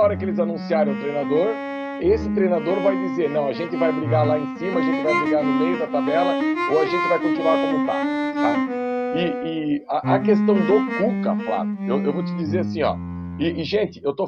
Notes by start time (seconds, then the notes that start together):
0.03 F#2
0.19 G#3
0.54 F#3
0.70 G#3
0.87 A#3
1.22 C4
1.36 C#4
2.05 D#2
2.21 G#3
2.56 A#3
2.70 C#4
2.88 C4
3.21 A#3
3.35 A3
3.55 A#3
3.72 C4
4.05 A#2
4.24 C4
4.58 A#3
4.73 C4
4.93 C#4
5.06 F4
5.25 D#4
5.39 C4
5.73 A#3
5.90 C4
6.07 C#4
6.40 D#4
6.57 F4
6.72 G4
6.88 F4
7.22 D#4
7.38 C#4
7.71 C4
7.87 C#4
8.03 D4
8.35 D4
8.54 C4
8.70 B3
10.04 C3
10.21 G#3
10.55 A#3
10.70 C4
10.90 A#3
11.05 G3
11.24 G#3
11.39 A#3
11.57 G#3
11.76 G3
12.10 F3
12.45 G#2
12.80 F2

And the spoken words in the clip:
hora que eles anunciarem um treinador, esse treinador vai dizer: não, a gente vai brigar lá em cima, a gente vai brigar no meio da tabela, ou a gente vai continuar como está, sabe? E, e a, a, questão do Cuca, Flávio, eu, eu, vou te dizer assim, ó. E, e, gente, eu tô